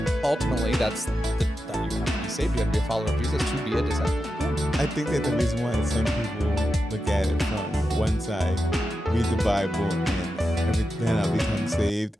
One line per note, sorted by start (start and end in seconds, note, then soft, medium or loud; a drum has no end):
0.00 8.03 E3 medium
0.00 2.70 B3 medium
0.00 2.70 C#4 medium
0.06 0.20 A3 medium
0.06 0.75 B4 loud
0.06 2.71 G#5 medium
0.06 kick loud
0.06 closed hi-hat loud
0.06 tambourine soft
0.24 closed hi-hat soft
0.24 tambourine soft
0.40 0.55 A1 loud
0.40 0.49 A4 medium
0.40 closed hi-hat medium
0.57 0.71 A1 medium
0.57 closed hi-hat soft
0.57 tambourine medium
0.72 0.86 A3 medium
0.72 1.36 A4 medium
0.72 kick loud
0.72 snare loud
0.72 clap loud
0.72 closed hi-hat loud
0.72 tambourine soft
0.91 0.99 A3 medium
0.91 closed hi-hat soft
0.91 tambourine soft
1.07 1.21 A1 loud
1.07 closed hi-hat soft
1.24 1.38 A1 medium
1.24 1.29 E4 loud
1.24 closed hi-hat soft
1.24 tambourine medium
1.40 1.53 A3 medium
1.40 kick loud
1.40 closed hi-hat loud
1.40 tambourine soft
1.57 closed hi-hat soft
1.57 tambourine soft
1.74 1.88 A1 loud
1.74 1.82 A4 medium
1.74 closed hi-hat medium
1.90 2.05 A1 medium
1.90 closed hi-hat soft
1.90 tambourine medium
2.07 2.20 A3 medium
2.07 kick loud
2.07 snare loud
2.07 clap loud
2.07 closed hi-hat loud
2.07 tambourine soft
2.24 2.32 A3 medium
2.24 closed hi-hat soft
2.24 tambourine soft
2.41 2.55 A1 medium
2.41 open hi-hat medium
2.57 2.71 A1 medium
2.57 2.62 E4 loud
2.57 closed hi-hat soft
2.57 tambourine medium
2.74 8.03 A3 medium
2.74 8.03 D4 medium
2.74 2.86 D4 medium
2.74 11.90 F#4 medium
2.74 kick loud
2.74 closed hi-hat loud
2.74 tambourine soft
2.91 closed hi-hat soft
2.91 tambourine soft
3.07 3.21 D2 loud
3.07 3.15 D5 medium
3.07 closed hi-hat medium
3.24 3.38 D2 medium
3.24 closed hi-hat soft
3.24 tambourine medium
3.39 3.53 D4 medium
3.39 3.74 F#4 medium
3.39 kick loud
3.39 snare loud
3.39 clap loud
3.39 closed hi-hat loud
3.39 tambourine soft
3.57 3.65 D4 medium
3.57 closed hi-hat soft
3.57 tambourine soft
3.72 3.88 D2 loud
3.72 4.07 G#4 loud
3.90 4.05 D2 medium
3.90 3.95 A4 loud
3.90 closed hi-hat soft
3.90 tambourine medium
4.05 4.20 D4 medium
4.05 4.69 A4 loud
4.05 kick loud
4.05 closed hi-hat loud
4.05 tambourine soft
4.24 snare soft
4.24 closed hi-hat soft
4.24 tambourine soft
4.40 4.55 D2 medium
4.40 4.49 D5 medium
4.40 closed hi-hat medium
4.57 4.71 D2 medium
4.57 closed hi-hat soft
4.57 tambourine medium
4.74 4.86 D4 medium
4.74 kick loud
4.74 snare loud
4.74 clap medium
4.74 closed hi-hat loud
4.74 tambourine medium
4.91 4.99 D4 medium
4.91 closed hi-hat soft
4.91 tambourine soft
5.06 5.21 D2 medium
5.06 5.34 B4 medium
5.06 open hi-hat medium
5.24 5.38 D2 medium
5.24 5.29 A4 loud
5.24 closed hi-hat soft
5.24 tambourine medium
5.32 5.40 D5 medium
5.39 5.53 D4 medium
5.39 6.08 C#5 loud
5.39 kick loud
5.39 closed hi-hat medium
5.39 tambourine medium
5.57 closed hi-hat soft
5.57 tambourine soft
5.74 5.88 D2 loud
5.74 5.82 D5 medium
5.74 closed hi-hat medium
5.90 6.05 D2 medium
5.90 closed hi-hat soft
5.90 tambourine medium
6.05 6.20 D4 medium
6.05 6.69 D5 loud
6.05 kick loud
6.05 snare loud
6.05 clap medium
6.05 closed hi-hat medium
6.05 tambourine medium
6.24 6.32 D4 medium
6.24 closed hi-hat soft
6.24 tambourine soft
6.40 6.55 D2 medium
6.40 closed hi-hat soft
6.57 6.71 D2 medium
6.57 6.62 A4 loud
6.57 closed hi-hat soft
6.57 tambourine medium
6.74 6.86 D4 medium
6.74 kick loud
6.74 closed hi-hat loud
6.74 tambourine medium
6.90 closed hi-hat soft
6.90 tambourine soft
7.07 7.21 D2 medium
7.07 7.15 A4 loud
7.07 closed hi-hat medium
7.24 7.38 D2 medium
7.24 closed hi-hat soft
7.24 tambourine medium
7.40 7.45 D4 medium
7.40 kick loud
7.40 snare loud
7.40 clap medium
7.40 closed hi-hat medium
7.40 tambourine medium
7.57 7.65 A4 medium
7.57 closed hi-hat soft
7.57 tambourine soft
7.74 7.88 D2 medium
7.74 7.79 D4 medium
7.74 open hi-hat medium
7.90 8.05 D2 medium
7.90 7.99 F#4 medium
7.90 closed hi-hat soft
7.90 tambourine medium
8.07 11.90 E3 medium
8.07 8.20 E3 medium
8.07 11.90 F#3 medium
8.07 10.71 B3 medium
8.07 kick loud
8.07 closed hi-hat medium
8.07 tambourine medium
8.24 closed hi-hat soft
8.24 tambourine soft
8.40 8.55 E2 medium
8.40 8.49 E4 medium
8.40 closed hi-hat medium
8.57 8.71 E2 medium
8.57 closed hi-hat soft
8.57 tambourine medium
8.72 8.86 E3 medium
8.72 9.07 G#4 medium
8.72 kick loud
8.72 snare loud
8.72 clap medium
8.72 closed hi-hat medium
8.72 tambourine medium
8.90 8.99 E3 medium
8.90 closed hi-hat soft
8.90 tambourine soft
9.06 9.21 E2 medium
9.06 9.41 A4 loud
9.23 9.38 E2 medium
9.23 9.29 B3 loud
9.23 closed hi-hat soft
9.23 tambourine medium
9.39 9.53 E3 medium
9.39 10.02 B4 loud
9.39 kick loud
9.39 closed hi-hat medium
9.39 tambourine medium
9.57 snare soft
9.57 closed hi-hat soft
9.57 tambourine soft
9.73 9.88 E2 medium
9.73 9.82 E4 medium
9.73 closed hi-hat medium
9.90 10.05 E2 medium
9.90 closed hi-hat soft
9.90 tambourine medium
10.07 10.20 E3 medium
10.07 kick loud
10.07 snare loud
10.07 clap medium
10.07 closed hi-hat medium
10.07 tambourine medium
10.24 10.32 E3 medium
10.24 closed hi-hat soft
10.24 tambourine soft
10.39 10.55 E2 medium
10.39 10.70 D5 loud
10.39 open hi-hat medium
10.57 10.71 E2 medium
10.57 10.62 B3 loud
10.57 closed hi-hat soft
10.57 tambourine medium
10.74 11.90 C#3 medium
10.74 10.86 E3 medium
10.74 kick loud
10.74 closed hi-hat medium
10.74 tambourine medium
10.90 closed hi-hat soft
10.90 tambourine soft
11.07 11.21 E2 loud
11.07 11.15 E4 medium
11.07 closed hi-hat medium
11.23 11.38 E2 medium
11.23 closed hi-hat soft
11.23 tambourine medium
11.39 11.53 E3 medium
11.39 11.74 C#5 medium
11.39 kick loud
11.39 snare loud
11.39 clap loud
11.39 closed hi-hat medium
11.39 tambourine medium
11.57 11.65 E3 medium
11.57 closed hi-hat soft
11.57 tambourine soft
11.72 11.88 E2 medium
11.72 11.90 D5 medium
11.72 closed hi-hat soft